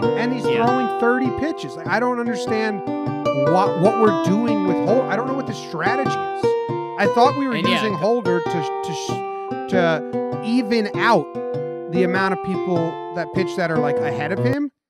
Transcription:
0.02 G2 D3 B3 F4 A#4
0.44 A#4
0.63 D3 G4
1.25 D3 F4
1.86 D3
2.26 B3
2.47 G2 G4
2.87 D4
3.06 D3 G4
3.25 D5
3.46 B4
3.65 D3 A4
3.85 G4
4.07 E4
4.25 D3 D4
4.48 D4
4.68 B3
4.86 G2 D3 B3 F4 G4
5.27 F4
5.48 D3
5.86 G4
6.05 D3 G4
6.43 A#4
6.69 D3 F4
7.05 B4
7.25 C3 C5
7.64 C5
7.90 G3
8.25 A#4
8.46 G4
8.51 C3
9.09 G3 G4
9.51 C4
9.72 G2 B3
10.13 B3
10.32 D3 G4
10.94 D3 F4
11.35 B3
11.54 D3 F4
11.95 B3
12.15 G2 G4
12.54 F4
12.75 D3 A4
13.35 D3 F4
13.76 B3
13.97 A2
14.37 B2

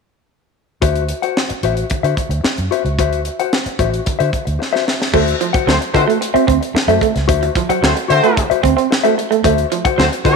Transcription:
0.82 D2 F#4 C5 E5, kick, closed hi-hat
0.96 closed hi-hat
1.09 muted clean electric guitar stroke, closed hi-hat
1.22 F#4 C5 F#5, closed hi-hat
1.37 snare
1.49 muted clean electric guitar stroke, muted fingered electric bass stroke, closed hi-hat
1.63 A1 F#4 C5 E5, closed hi-hat
1.77 muted clean electric guitar stroke, closed hi-hat
1.90 muted clean electric guitar stroke, muted fingered electric bass stroke, kick, closed hi-hat
2.03 D3 F#4 C5 E5, closed hi-hat
2.17 muted clean electric guitar stroke, kick, closed hi-hat
2.29 D2, muted clean electric guitar stroke, closed hi-hat
2.44 muted clean electric guitar stroke, snare
2.58 F#2, closed hi-hat
2.71 F#4 C5 E5, closed hi-hat
2.85 C#2, muted clean electric guitar stroke, closed hi-hat
2.99 D2 F#4 C5 E5, kick, closed hi-hat
3.13 closed hi-hat
3.25 muted clean electric guitar stroke, closed hi-hat
3.40 F#4 C5 F#5, closed hi-hat
3.53 snare
3.66 muted fingered electric bass stroke, muted clean electric guitar stroke, closed hi-hat
3.79 A1 F#4 C5 E5, kick, closed hi-hat
3.92 muted clean electric guitar stroke, closed hi-hat
4.06 muted clean electric guitar stroke, muted fingered electric bass stroke, kick, closed hi-hat
4.19 D3 F#4 C5 E5, closed hi-hat
4.32 muted clean electric guitar stroke, kick, closed hi-hat
4.45 D2, muted clean electric guitar stroke, closed hi-hat
4.59 muted clean electric guitar stroke, snare
4.73 F#4 C5 E5, snare
4.87 muted clean electric guitar stroke, snare
5.00 muted clean electric guitar stroke, snare
5.13 D2 A3 F#4 C5 E5, kick, crash
5.28 closed hi-hat
5.41 F3, muted clean electric guitar stroke, closed hi-hat
5.53 F#4 C5 F#5, muted fingered electric bass stroke, muted clean electric guitar stroke, kick, closed hi-hat
5.67 D2 F#3 A3 C4 F#4 C5, snare
5.81 muted clean electric guitar stroke, closed hi-hat
5.94 D3 A3 C4 F#4 C5 E5, muted clean electric guitar stroke, kick, closed hi-hat
6.07 A3, muted clean electric guitar stroke, closed hi-hat
6.22 muted clean electric guitar stroke, closed hi-hat
6.34 C4 F#4 C5 E5, muted fingered electric bass stroke, closed hi-hat
6.47 D2 C4, kick, closed hi-hat
6.61 muted clean electric guitar stroke, closed hi-hat
6.74 muted fingered electric bass stroke, muted clean electric guitar stroke, snare
6.88 F#2 A3 F#4 C5 E5, closed hi-hat
7.01 A3, muted clean electric guitar stroke, kick, closed hi-hat
7.15 C#2, muted clean electric guitar stroke, snare, closed hi-hat
7.28 D2 F#4 C5 E5, kick, closed hi-hat
7.43 muted clean electric guitar stroke, closed hi-hat
7.55 F3, muted clean electric guitar stroke, kick, closed hi-hat
7.69 F#3 F#4 C5 F#5, muted fingered electric bass stroke, closed hi-hat
7.82 D2 F#3 A3 C4 F#4 C5, snare
7.96 muted clean electric guitar stroke, closed hi-hat
8.08 D3 A3 C4 F#4 C5 E5, closed hi-hat
8.23 A3, muted clean electric guitar stroke, closed hi-hat
8.36 muted clean electric guitar stroke, kick, closed hi-hat
8.50 F#4 C5 E5, muted fingered electric bass stroke, closed hi-hat
8.63 D2 C4, muted clean electric guitar stroke, kick, closed hi-hat
8.77 C4, muted clean electric guitar stroke, closed hi-hat
8.90 muted clean electric guitar stroke, snare
9.03 A3 F#4 C5 E5, closed hi-hat
9.17 muted clean electric guitar stroke, closed hi-hat
9.31 A3, muted clean electric guitar stroke, closed hi-hat
9.44 D2 A3 F#4 C5 E5, kick, closed hi-hat
9.58 closed hi-hat
9.72 F3, muted clean electric guitar stroke, closed hi-hat
9.85 F#4 C5 F#5, muted fingered electric bass stroke, muted clean electric guitar stroke, kick, closed hi-hat
9.98 D2 F#3 A3 C4 F#4 C5, snare
10.12 muted clean electric guitar stroke, closed hi-hat
10.25 D3 A3 C4 F#4 C5 E5, muted clean electric guitar stroke, kick, closed hi-hat

